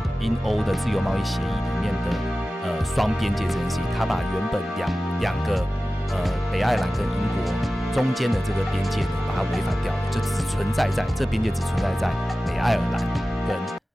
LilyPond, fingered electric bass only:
\new Staff \with { instrumentName = "Fingered electric bass" } { \clef bass \time 4/4 \key g \minor \tempo 4 = 87 f,,4. bes,,2 r8 | f,,4. bes,,8 r4 f,8 bes,,16 ees,16 | g,,4. bes,,2 r8 | g,,4. bes,,8 g,,2 |
f,,4. bes,,2 r8 | }